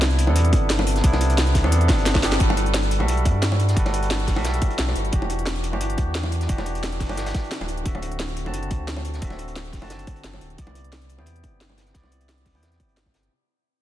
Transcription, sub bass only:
Already playing: C2
0.28 E2
0.53 G1
1.04 C2
1.64 E2
1.89 G1
2.40 G1
3.00 B1
3.26 G2
3.77 G1
4.37 B1
4.79 B1
4.96 G1
5.13 E1
5.73 G1
5.98 E2
6.49 E1
7.09 G1
7.60 D1
7.86 D1
8.46 F#1
8.71 D2
9.22 D1
9.82 F#1
10.24 F#1
10.41 D1
10.59 C2
11.19 E2
11.44 G1
11.95 C2
12.55 E2
12.80 G1

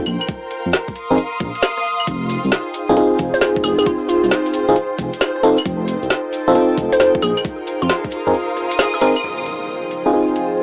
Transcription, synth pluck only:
3.34 C5
3.42 C5
3.64 G#4
3.79 G#4
3.86 F4
4.09 F4
4.24 F4
6.93 C5
7.00 C5
7.22 G#4
7.82 F4
8.79 G#4
8.94 G#4

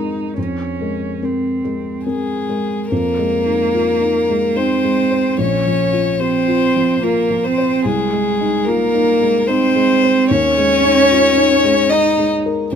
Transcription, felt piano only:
Already playing: F2 G#3 C4 A#4
0.37 F2
0.81 G#3 A#4
1.23 C4 A#4
1.64 G#3 A#4
2.06 C4 A#4
2.49 G#3 A#4
2.92 F2
3.18 G#3
3.46 D#4
3.74 F4
4.01 D#4
4.29 G#3
4.56 D#4
4.84 G#3
5.11 C5
5.38 A#1
5.66 F3
5.93 F4
6.20 G4
6.48 F4
6.76 F3
7.03 F4
7.30 F3
7.58 C5
7.85 C2
8.12 G#3
8.41 D#4
8.67 F4
8.94 D#4
9.21 G#3
9.49 D#4
9.75 G#3
10.03 C5
10.31 D#2
10.57 G#3
10.84 D#4
11.11 F4
11.37 D#4
11.64 G#3
11.91 D#4
12.18 G#3
12.46 A#4
12.72 F2

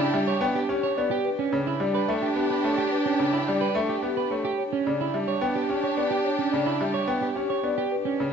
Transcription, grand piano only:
0.14 G3
0.41 B3
0.69 C#4
0.98 B3
1.53 C#3
1.80 G3
2.08 A3
2.36 B3
2.64 A3
3.19 C#3
3.48 G3
3.75 A3
4.03 B3
4.31 A3
4.87 C#3
5.14 G3
5.41 B3
5.69 C#4
5.97 B3
6.53 C#3
6.81 G3
7.08 B3
7.36 C#4
7.64 B3
8.20 C#3

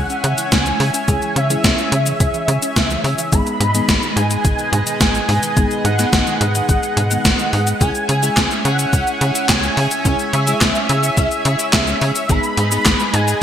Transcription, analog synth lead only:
Already playing: F#5
0.52 G#5
1.36 E5
3.32 B5
4.17 G#5
5.01 G#5
5.85 F#5
7.81 G#5
8.65 F#5
9.49 G#5
10.33 E5
12.30 B5
13.13 G#5

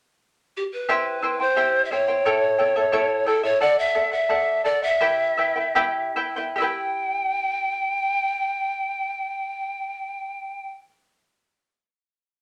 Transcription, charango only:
0.89 E4 G4 C5 E5 G5
1.22 E4 C5 E5 G5
1.40 E4 C5 G5
1.56 E4 G4 C5 E5 G5
1.91 E4 C5 E5 G5
2.08 E4 C5 G5
2.25 E4 A4 C#5 E5 G5
2.58 E4 A4 E5 G5
2.76 E4 A4 E5
2.92 E4 A4 C#5 E5 G5
3.26 E4 A4 E5 G5
3.43 E4 A4 E5
3.60 A4 D5 F#5
3.95 A4 D5 F#5
4.11 D5 F#5
4.29 A4 D5 F#5
4.64 A4 D5 F#5
4.82 D5 F#5
5.01 E4 G4 B4 E5 G5
5.37 E4 B4 E5 G5
5.56 E4 B4 G5
5.75 E4 G4 B4 E5 G5
6.16 E4 B4 E5 G5
6.36 E4 B4 G5
6.56 G4 E5
6.60 E4 B4 G5

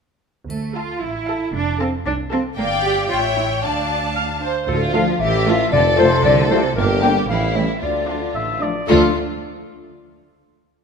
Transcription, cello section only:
0.50 A3
0.76 F4
1.02 E4
1.55 D4
1.81 C4
2.06 D4
2.33 C4
2.58 A#3
2.84 G4
3.10 F4
3.36 E4
3.63 D4
4.69 A2
4.95 F3
5.21 E3
5.73 D3
5.99 C3
6.25 D3
6.51 C3
6.77 A#2
7.03 G3
7.30 F3
7.56 E3
7.82 D3
8.89 D3

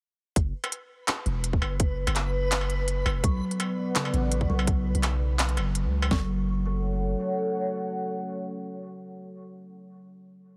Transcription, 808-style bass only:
0.36 F#1
1.26 E1
1.62 F#1
2.07 F#1
3.06 F#1
3.15 E1
3.24 B1
4.13 A1
4.50 B1
4.95 B1
5.57 F#1
5.84 C#2
6.11 F#1

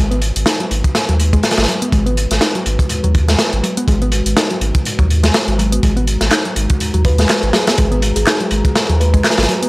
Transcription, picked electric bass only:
0.11 B3
0.46 D#4
0.60 F#3
1.09 F#3
1.33 G#3
1.68 F#3
1.82 B3
1.93 G#3
2.06 B3
2.41 D#4
2.55 F#3
3.04 F#3
3.28 G#3
3.63 F#3
3.77 B3
3.88 G#3
4.02 B3
4.37 D#4
4.51 F#3
4.99 F#3
5.23 G#3
5.59 F#3
5.72 B3
5.83 G#3
5.97 B3
6.32 D#4
6.45 F#3
6.94 F#3
7.19 G#3
7.53 F#3
7.67 B3
7.78 G#3
7.92 B3
8.27 D#4
8.40 F#3
8.89 F#3
9.13 G#3
9.49 F#3
9.62 B3

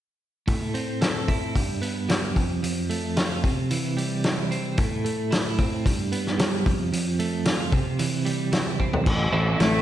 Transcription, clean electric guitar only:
0.47 A2
0.74 C4
1.01 A4
1.28 E4
1.55 G2
1.82 B3
2.09 G3
2.35 F2
2.63 F2
2.90 A3
3.17 F4
3.44 C3
3.71 E3
3.97 G3
4.25 E3
4.51 C4
4.78 A2
5.05 A3
5.31 E4
5.58 C4
5.85 G2
6.12 B3
6.38 G3
6.66 F2
6.93 F2
7.19 A3
7.46 F4
7.72 C3
7.99 E3
8.25 G3
8.52 E3
8.80 C4
9.33 E3 A3 C4 E4
9.59 E3 A3 C4 E4

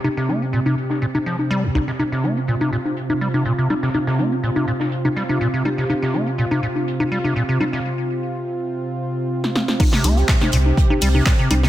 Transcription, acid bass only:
0.04 C3
0.17 C3
0.29 A#3
0.42 D#4
0.53 A#2
0.66 C3
1.02 A#2
1.15 C3
1.26 F3
1.51 G3
1.63 C2
1.75 C2
1.88 C3
1.99 C3
2.12 C3
2.24 A#3
2.37 D#4
2.48 A#2
2.61 C3
2.73 A#2
3.10 C3
3.21 G3
3.34 C3
3.46 A#2
3.58 C3
3.70 G3
3.83 C3
3.94 C3
4.07 C3
4.19 A#3
4.32 D#4
4.43 A#2
4.56 C3
4.68 A#2
5.05 C3
5.16 G3
5.29 C3
5.41 A#2
5.54 C3
5.65 G3
5.78 C3
5.90 C3
6.02 C3
6.14 A#3
6.27 D#4
6.38 A#2
6.51 C3
6.63 A#2
7.00 C3
7.12 G3
7.24 C3
7.36 A#2
7.49 C3
7.60 G3
7.73 C3
9.80 C3
9.93 C3
10.04 A#3
10.17 D#4
10.29 A#2
10.41 C3
10.53 A#2
10.90 C3
11.02 G3
11.15 C3
11.26 A#2
11.39 C3
11.51 G3
11.63 C3

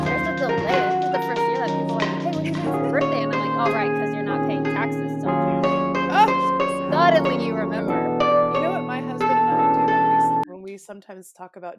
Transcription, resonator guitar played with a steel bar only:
0.06 C5
0.49 A#4
0.70 F#4
1.14 A#4
1.36 A#4
3.01 C#5
3.33 C5
3.65 G#4
4.65 G#4
5.63 C#5
5.95 C5
6.28 C5
6.60 C#5
7.25 C#5
8.20 D5
8.54 C#5
9.21 A4
9.88 A4

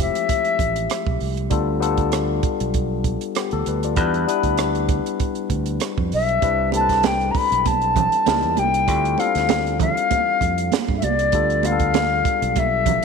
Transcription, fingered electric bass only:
0.59 A1
1.07 B1
1.21 C2
1.51 D2
2.43 muted fingered electric bass stroke
2.61 B1
3.53 D2
3.67 D2
3.97 E2
4.44 D2
5.51 D2
5.98 F2
6.13 B1
6.43 C2
7.35 muted fingered electric bass stroke
7.52 B1
8.27 C#2
8.43 E2
8.58 C2
8.88 D2
9.35 D2
10.41 F2
10.89 G2
11.03 C2
11.33 D2
12.26 muted fingered electric bass stroke
12.42 B1

